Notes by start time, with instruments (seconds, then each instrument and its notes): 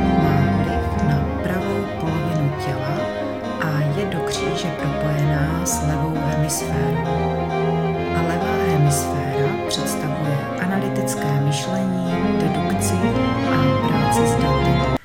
Already playing: double bass section F1, harpsichord F2, cello section F2, cello G3, viola section F4, violin section G4 G5
0.06 harpsichord G4
0.21 double bass section G1, harpsichord G2 G#4, cello section G2, cello F3, violin section F4 F5
0.37 harpsichord C5
0.52 harpsichord A#4
0.67 harpsichord D#2 C5, cello section D#2, double bass section D#2
0.83 harpsichord F4
0.92 cello G#3, violin section G#4
0.99 harpsichord C5
1.04 cello A#3, violin section A#4
1.14 harpsichord G#2, cello section G#2, cello C4, violin section C5 D#5, viola section C5
1.27 cello C#4, violin section C#5
1.38 cello D#4, viola section C5, violin section D#5
1.50 cello F4, violin section F5
1.61 harpsichord G#2 G#3 C4 D#4, cello section G#2, viola section C5, violin section D#5
1.84 cello D#4, viola section C5, violin section D#5
1.96 cello G4, violin section G5
2.06 harpsichord G#2 G#3 C4 D#4, cello section G#2, cello F4, viola section C5, violin section D#5 F5
2.29 cello D#4, viola section C5, violin section D#5
2.42 cello F4, violin section F5
2.52 harpsichord G#2, cello section G#2, cello F#4, viola section C5, violin section D#5 F#5
2.75 cello D#4, viola section C5, violin section D#5
2.88 cello F4, violin section F5
2.98 harpsichord G#2 G#3 C4 D#4, cello section G#2, cello D#4, viola section C5, violin section D#5
3.20 cello C#4, viola section C5, violin section C#5 D#5
3.31 cello C4, violin section C5
3.43 cello section G#2, harpsichord G#2 G#3 C4 D#4, cello A#3, violin section A#4 D#5, viola section C5
3.55 cello C4, violin section C5
3.65 cello C#4, viola section C5, violin section C#5 D#5
3.78 cello D#4, violin section D#5
3.88 harpsichord C#2, cello section C#2, cello F4, viola section C#5, violin section F5
4.01 cello G4, violin section G5
4.12 cello G#4, viola section C#5, violin section F5 G#5
4.34 harpsichord C#2 G#3 C#4 F4, cello section C#2, cello G4, viola section C#5, violin section F5 G5
4.46 cello F4, violin section F5
4.56 cello D#4, viola section C#5, violin section D#5 F5
4.79 harpsichord C#2 G#3 C#4 F4, cello section C#2, cello C#4, violin section C#5 F5, viola section C#5
4.91 cello D#4, violin section D#5
5.02 viola section C#5, violin section F5
5.13 cello F4, violin section F5
5.24 harpsichord D#2, cello section D#2, cello D#4, viola section A#4, violin section D#5 G5
5.37 cello C#4, violin section C#5
5.47 cello C4, viola section A#4, violin section C5 G5
5.69 cello section D#2, harpsichord D#2 A#3 D#4, cello A#3, viola section A#4, violin section A#4 G5
5.81 cello C4, violin section C5
5.92 cello C#4, viola section A#4, violin section C#5 G5
6.14 cello section D#2, harpsichord D#2 A#3 D#4, cello C#4, viola section A#4, violin section C#5 G5
6.26 cello D#4, violin section D#5
6.37 viola section A#4, violin section G5
6.48 cello F4, violin section F5
6.59 cello section E2, harpsichord E2, cello G4, viola section C5, violin section G5
6.70 cello G#4, violin section G#5
6.82 viola section C5, violin section G5
6.93 cello A#4, violin section A#5
7.05 harpsichord E2 A#3 C4, cello section E2, cello G#4, viola section C5, violin section G5 G#5
7.16 cello G4, violin section G5
7.27 viola section C5, violin section G5
7.39 cello F4, violin section F5
7.50 harpsichord E2 A#3 C4, cello section E2, cello G4, viola section C5, violin section G5
7.61 cello G#4, violin section G#5
7.73 viola section C5, violin section G5
7.84 cello G4, violin section G5
7.94 harpsichord F2, cello section F2, cello F4, viola section C5, violin section F5 G#5
8.18 viola section C5, violin section G#5
8.30 cello G#4, violin section G#5
8.41 harpsichord F2 G#3 C4 F4, cello section F2, cello G4, viola section C5, violin section G5 G#5
8.63 viola section C5, violin section G#5
8.76 cello F4, violin section F5
8.86 harpsichord F2 G#3 C4 F4, cello section F2, viola section C5, violin section G#5
9.09 viola section C5, violin section G#5
9.31 harpsichord G#2, cello section G#2, cello G#4, viola section C5, violin section G#5
9.44 cello F4, violin section F5
9.65 cello D#4, violin section D#5
9.77 harpsichord G#3 C4 F4, cello section G#3, cello C#4, violin section C#5
9.88 cello C4, violin section C5
10.11 cello D#4, violin section D#5
10.22 harpsichord A#2 C#4 G4, cello section A#2, cello C#4, violin section C#5 G5, viola section C#5
10.47 cello C4, violin section C5
10.59 cello A#3, violin section A#4
10.70 cello section C3, harpsichord C3, cello G#3, violin section G#4 F5, viola section C5
11.17 harpsichord G#2 G#3 C4 F4, cello section G#2
11.63 harpsichord C3 C4 E4, cello section C3, viola section C5, violin section E5
12.05 harpsichord G#3 C4 F4
12.09 double bass section F1, harpsichord F2, cello section F2, cello F3, viola section F4, violin section F4 F5
12.21 cello G#3, violin section G#4 G#5
12.44 cello G3, violin section G4 G5
12.55 double bass section G1, harpsichord G2, cello section G2, cello F3, viola section F4, violin section F4 F5
12.67 cello G3, violin section G4 G5
12.78 cello G#3, violin section G#4 G#5
13.01 double bass section A#1, harpsichord A#2, cello section A#2, cello A#3, violin section A#4 A#5
13.12 cello C4, violin section C5 C6
13.35 cello C#4, violin section C#5 C#6
13.42 harpsichord G#3 C4 F4
13.46 double bass section G#1, harpsichord G#2, cello section G#2, cello C4, viola section F4, violin section C5 C6
13.81 cello A#3, violin section A#4 A#5
13.92 double bass section A#1, harpsichord A#2, cello section A#2, cello G#3, viola section F4, violin section G#4 G#5
14.15 cello A#3, violin section A#4 A#5
14.36 double bass section C#2, harpsichord C#3, cello section C#3, cello C4, viola section F4, violin section C5 C6
14.60 cello F3, violin section F4 F5
14.80 double bass section C2, cello C3, harpsichord C3 C4 D#4, violin section C4 C5, viola section C4
14.84 cello section C3